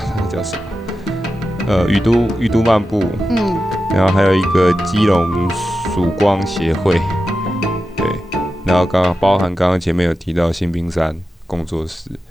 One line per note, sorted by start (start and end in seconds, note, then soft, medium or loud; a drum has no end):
0.00 0.15 F2 medium
0.00 0.12 A3 medium
0.00 0.12 A4 medium
0.00 0.12 C5 medium
0.00 0.37 G5 medium
0.00 high conga soft
0.17 1.01 E2 medium
0.17 0.32 A3 medium
0.17 0.32 A4 medium
0.17 0.32 C5 medium
0.17 high bongo soft
0.17 low bongo medium
0.17 high conga medium
0.17 high timbale medium
0.17 low timbale medium
0.36 0.65 E3 medium
0.36 0.65 E4 medium
0.36 0.66 E5 medium
0.36 high bongo soft
0.53 high bongo medium
0.53 high conga soft
0.53 high timbale loud
0.53 claves medium
0.71 1.00 G3 medium
0.71 1.01 G4 medium
0.71 1.01 B4 medium
0.71 high bongo soft
0.71 high conga soft
0.88 high bongo medium
0.88 high conga medium
0.88 high timbale medium
0.88 low timbale medium
1.06 1.56 B1 medium
1.06 1.21 E3 medium
1.06 1.21 E4 medium
1.06 1.22 E5 medium
1.06 high conga medium
1.06 high timbale medium
1.24 1.39 G3 medium
1.24 1.39 G4 medium
1.24 1.39 B4 medium
1.24 high bongo medium
1.24 high conga soft
1.24 low conga medium
1.24 high timbale medium
1.24 claves medium
1.41 1.71 G3 medium
1.41 1.71 G4 medium
1.41 1.71 B4 medium
1.41 high bongo soft
1.41 high conga soft
1.41 low conga medium
1.41 high timbale medium
1.59 2.43 B1 medium
1.59 high bongo soft
1.59 low bongo medium
1.59 high conga medium
1.59 high timbale medium
1.59 low timbale medium
1.59 claves medium
1.77 1.92 D3 medium
1.77 1.93 D4 medium
1.77 1.93 D5 medium
1.77 high bongo soft
1.77 high conga medium
1.95 2.10 D3 medium
1.95 2.10 D4 medium
1.95 2.10 D5 medium
1.95 high bongo medium
1.95 high conga soft
1.95 high timbale medium
2.12 2.42 F3 medium
2.12 2.43 F4 medium
2.12 2.43 A4 medium
2.12 high bongo soft
2.12 high conga soft
2.12 high timbale medium
2.12 claves medium
2.30 high bongo medium
2.30 high conga loud
2.30 low timbale medium
2.49 2.98 E2 medium
2.49 2.64 E3 medium
2.49 2.64 E4 medium
2.49 2.64 E5 medium
2.65 2.96 G#3 medium
2.65 2.96 G#4 medium
2.65 2.97 B4 medium
2.65 high bongo medium
2.65 high conga soft
2.65 high timbale medium
2.65 claves medium
2.84 high bongo soft
2.84 high conga soft
3.01 3.85 A1 medium
3.01 3.17 G#3 medium
3.01 3.17 G#4 medium
3.01 3.17 B4 medium
3.01 high bongo soft
3.01 low bongo medium
3.01 high conga medium
3.01 high timbale medium
3.01 low timbale medium
3.19 3.49 E3 medium
3.19 3.49 E4 medium
3.19 3.49 E5 medium
3.19 high bongo soft
3.19 high conga medium
3.37 4.05 A5 loud
3.37 high bongo medium
3.37 high timbale medium
3.37 claves medium
3.54 3.84 G3 medium
3.54 3.84 G4 medium
3.54 3.85 A4 medium
3.54 high bongo soft
3.54 high conga soft
3.72 high bongo medium
3.72 high conga medium
3.72 high timbale medium
3.72 low timbale medium
3.90 4.40 E2 medium
3.90 4.05 E3 medium
3.90 4.05 E4 medium
3.90 4.05 E5 medium
3.90 high conga medium
3.90 high timbale medium
4.07 4.22 G3 medium
4.07 4.23 G4 medium
4.07 4.23 A4 medium
4.07 4.44 C6 loud
4.07 high bongo medium
4.07 high conga soft
4.07 low conga medium
4.07 high timbale loud
4.07 claves medium
4.25 4.54 G3 medium
4.25 4.55 G4 medium
4.25 4.55 A4 medium
4.25 high bongo soft
4.25 high conga soft
4.25 high timbale medium
4.43 5.27 F2 medium
4.43 4.77 D6 loud
4.43 high bongo soft
4.43 low bongo medium
4.43 high conga medium
4.43 high timbale medium
4.43 low timbale medium
4.43 claves medium
4.61 4.76 F3 medium
4.61 4.76 F4 medium
4.61 4.77 F5 medium
4.61 high bongo soft
4.61 high conga medium
4.77 4.94 F3 medium
4.77 4.94 F4 medium
4.77 4.94 F5 medium
4.77 4.95 D#6 loud
4.77 high bongo medium
4.77 high conga soft
4.77 high timbale medium
4.96 5.26 G#3 medium
4.96 5.26 G#4 medium
4.96 5.26 C5 medium
4.96 5.33 D6 loud
4.96 high bongo soft
4.96 high conga soft
4.96 high timbale medium
4.96 claves medium
5.14 high bongo medium
5.14 high conga loud
5.14 low timbale medium
5.31 5.82 A#1 medium
5.31 5.47 F3 medium
5.31 5.47 F4 medium
5.31 5.47 F5 medium
5.31 5.49 C6 medium
5.47 5.79 G#3 medium
5.47 5.79 G#4 medium
5.47 5.80 A#4 medium
5.47 6.02 A#5 medium
5.47 high bongo medium
5.47 high conga soft
5.47 high timbale loud
5.47 claves medium
5.68 high bongo soft
5.68 high conga soft
5.85 6.69 D#2 medium
5.85 6.00 G#3 medium
5.85 6.00 G#4 medium
5.85 6.00 A#4 medium
5.85 high bongo soft
5.85 low bongo medium
5.85 high conga medium
5.85 high timbale medium
5.85 low timbale medium
6.02 6.32 D#3 medium
6.02 6.32 D#4 medium
6.02 6.32 D#5 medium
6.02 high bongo soft
6.02 high conga medium
6.19 6.70 G5 loud
6.19 high bongo medium
6.19 high conga soft
6.19 high timbale medium
6.19 claves medium
6.38 6.68 G3 medium
6.38 6.68 G4 medium
6.38 6.68 A#4 medium
6.38 high bongo soft
6.38 high conga soft
6.56 high bongo medium
6.56 high conga loud
6.56 high timbale medium
6.56 low timbale medium
6.74 7.24 G2 medium
6.74 6.89 D#3 medium
6.74 6.89 D#4 loud
6.74 6.89 D#5 medium
6.74 high conga medium
6.74 high timbale medium
6.91 7.07 G3 medium
6.91 7.07 G4 medium
6.91 7.07 A#4 medium
6.91 7.29 A#5 medium
6.91 high bongo medium
6.91 high conga soft
6.91 low conga medium
6.91 high timbale loud
6.91 claves medium
7.09 7.39 G3 medium
7.09 7.39 G4 medium
7.09 7.40 A#4 medium
7.09 high bongo soft
7.09 high conga soft
7.09 low conga medium
7.09 high timbale medium
7.27 7.60 A2 medium
7.27 7.63 C6 loud
7.27 high bongo soft
7.27 low bongo medium
7.27 high conga medium
7.27 high timbale loud
7.27 low timbale medium
7.27 claves medium
7.45 7.60 C3 medium
7.45 7.60 C4 medium
7.45 7.60 C5 medium
7.45 high bongo soft
7.45 high conga medium
7.62 7.76 A1 loud
7.62 7.74 E4 loud
7.62 7.74 G4 medium
7.62 7.74 A4 loud
7.62 7.76 C6 medium
7.62 high bongo loud
7.62 high conga loud
7.62 high timbale loud
7.62 claves loud
7.98 8.11 A1 medium
7.98 8.10 E4 medium
7.98 8.10 G4 loud
7.98 8.10 A4 loud
7.98 8.11 C6 loud
7.98 high bongo medium
7.98 high conga loud
7.98 high timbale loud
7.98 claves medium
8.32 8.47 D2 loud
8.32 8.45 D4 medium
8.32 8.45 F#4 medium
8.32 8.45 A4 medium
8.32 8.45 A5 medium
8.32 high bongo medium
8.32 high conga medium
8.32 high timbale loud
8.32 claves medium
8.68 8.82 D2 loud
8.68 8.81 D4 medium
8.68 8.81 F#4 medium
8.68 8.81 A4 medium
8.68 8.81 A5 loud
8.68 high bongo medium
8.68 high conga loud
8.68 high timbale loud
8.68 claves loud
9.04 high bongo medium
9.04 high conga soft
9.04 high timbale medium
9.04 claves medium
9.21 9.37 B2 medium
9.21 9.37 B3 medium
9.21 9.37 B4 medium
9.21 9.41 D5 medium
9.21 high bongo soft
9.21 high conga soft
9.39 9.46 D3 medium
9.39 9.46 D4 medium
9.39 9.46 D5 medium
9.39 9.46 E5 medium
9.39 high bongo medium
9.39 high conga medium
9.39 high timbale medium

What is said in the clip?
那个叫什么？呃，雨都雨都漫步，嗯，然后还有一个基隆曙光协会，对，然后刚刚包含刚刚前面有提到新兵山工作室。